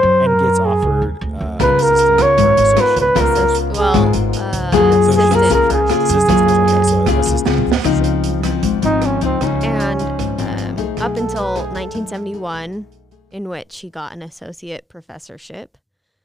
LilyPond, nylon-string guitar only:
\new Staff \with { instrumentName = "Nylon-string guitar" } { \time 4/4 \key des \major \tempo 4 = 154 << { r1 | <ces' f' bes'>4. <ces' f' bes'>4. <ces' f' bes'>8 r8 | <ces' f' bes'>4. r8 <ces' f' bes'>4. r8 | <bes f' aes'>4. <bes f' aes'>8 <bes f' aes'>8 r8 <bes f' aes'>8 r8 |
<bes f' aes'>4. r8 <bes f' aes'>4 <c' f' aes'>8 r8 | <f c' ees'>4. <f c' ees'>4 <f c' ees'>4 <f c' ees'>8 | <f ees'>4. <f ees'>4 <f c' ees'>4 <a ees' aes'>8~ | <a ees' aes'>4. <a ees' aes'>4 <a ees'>4 <a ees' aes'>8 |
<a ees' aes'>4. <a ees' aes'>4 <a ees' aes'>4 <a ees' aes'>8 | } \\ { r1 | des2 aes,2 | des2 aes,2 | ges2 des2 |
ges2 des4 r4 | des2 aes,2 | des2 aes,2 | ces2 ges,2 |
ces2 ges,2 | } >> }